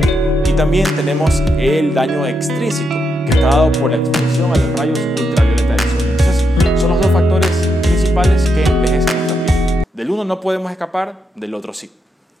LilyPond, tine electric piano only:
\new Staff \with { instrumentName = "Tine electric piano" } { \time 4/4 \key b \major \tempo 4 = 73 <d d' e' fis' cis''>1 | <b, b dis' ais' cis''>1 | <e b fis' gis' dis''>2~ <e b fis' gis' dis''>8 <e b fis' gis' dis''>4. | }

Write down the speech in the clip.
Y también tenemos el daño extrínseco, que está dado por la exposición a los rayos ultravioleta del sol. Entonces, son los dos factores principales que envejecen nuestra piel. Del uno no podemos escapar, del otro sí.